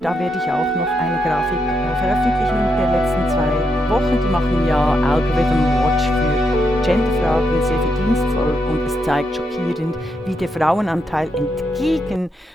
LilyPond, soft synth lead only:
\new Staff \with { instrumentName = "Soft synth lead" } { \time 3/4 \key b \dorian \tempo 4 = 74 fis''4 gis''4 fis''4 | e''4 d''4 r4 | r8 fis''4. a'4 | b'2 r4 |
r2. | }